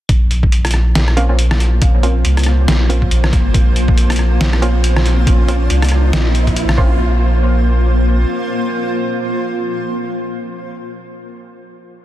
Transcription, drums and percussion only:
0.09 kick loud
0.09 closed hi-hat medium
0.31 closed hi-hat medium
0.43 kick loud
0.52 closed hi-hat medium
0.65 cross-stick medium
0.65 closed hi-hat soft
0.67 closed hi-hat medium
0.71 cross-stick medium
0.71 closed hi-hat medium
0.95 snare loud
0.95 closed hi-hat medium
1.08 cross-stick medium
1.17 closed hi-hat medium
1.39 closed hi-hat medium
1.51 cross-stick medium
1.51 snare soft
1.60 closed hi-hat medium
1.82 kick loud
1.82 closed hi-hat medium
2.03 closed hi-hat medium
2.25 closed hi-hat medium
2.37 cross-stick medium
2.37 closed hi-hat medium
2.39 closed hi-hat medium
2.43 cross-stick soft
2.43 closed hi-hat medium
2.68 snare loud
2.68 closed hi-hat medium
2.90 closed hi-hat medium
3.02 kick medium
3.11 closed hi-hat medium
3.24 cross-stick medium
3.24 snare soft
3.33 kick loud
3.33 closed hi-hat medium
3.54 kick loud
3.54 closed hi-hat medium
3.76 closed hi-hat medium
3.88 kick loud
3.98 closed hi-hat medium
4.10 cross-stick medium
4.10 closed hi-hat medium
4.12 closed hi-hat medium
4.16 cross-stick soft
4.16 closed hi-hat medium
4.41 snare loud
4.41 closed hi-hat medium
4.53 cross-stick medium
4.62 closed hi-hat medium
4.84 closed hi-hat medium
4.96 cross-stick medium
4.96 snare soft
5.06 closed hi-hat medium
5.27 kick loud
5.27 closed hi-hat medium
5.49 closed hi-hat medium
5.70 closed hi-hat medium
5.82 cross-stick medium
5.82 closed hi-hat soft
5.84 closed hi-hat medium
5.89 cross-stick medium
5.89 closed hi-hat medium
6.13 snare loud
6.13 closed hi-hat medium
6.35 closed hi-hat medium
6.47 kick medium
6.47 closed hi-hat soft
6.56 closed hi-hat medium
6.69 cross-stick medium
6.69 snare soft
6.78 kick loud

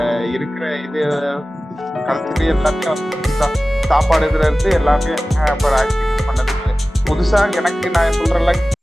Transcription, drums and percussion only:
2.36 finger snap medium
2.36 kick loud
2.36 cross-stick loud
2.36 shaker medium
2.66 shaker medium
2.82 finger snap medium
2.82 cross-stick medium
2.82 shaker medium
2.96 shaker medium
3.12 finger snap medium
3.12 cross-stick loud
3.24 finger snap medium
3.24 cross-stick medium
3.24 open hi-hat medium
3.24 shaker medium
3.42 shaker medium
3.55 shaker medium
3.83 finger snap medium
3.83 kick medium
3.83 cross-stick loud
3.83 shaker medium
4.01 shaker medium
4.13 clap loud
4.13 shaker medium
4.43 kick loud
4.43 shaker medium
4.60 shaker medium
4.71 finger snap medium
4.71 kick loud
4.71 cross-stick medium
4.71 shaker medium
5.01 shaker medium
5.18 finger snap medium
5.18 cross-stick medium
5.18 shaker medium
5.31 kick medium
5.31 shaker medium
5.47 finger snap medium
5.47 cross-stick loud
5.60 open hi-hat medium
5.60 shaker medium
5.77 shaker medium
5.90 shaker medium
6.18 finger snap medium
6.18 kick medium
6.18 cross-stick loud
6.18 shaker medium
6.36 shaker medium
6.49 clap loud
6.49 shaker medium
6.79 shaker medium
6.95 shaker medium
7.07 finger snap medium
7.07 kick loud
7.07 cross-stick loud
7.07 shaker medium
7.37 shaker medium
7.53 finger snap medium
7.53 cross-stick loud
7.53 shaker medium
7.67 shaker medium
7.83 finger snap medium
7.83 cross-stick loud
7.95 finger snap medium
7.95 cross-stick medium
7.95 open hi-hat medium
7.95 shaker medium
8.13 shaker medium
8.25 shaker medium
8.54 finger snap medium
8.54 kick medium
8.54 cross-stick medium
8.54 shaker medium

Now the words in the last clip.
இருக்கிற இது கல்ச்சர் எல்லாமே வந்துதான் சாப்பாடு இதுல இருந்து எல்லாமே இப்போ எக்ஸ்பீரியன்ஸ் பண்ணதுன்னு புதுசா எனக்கு நான் சொல்ற அளவுக்கு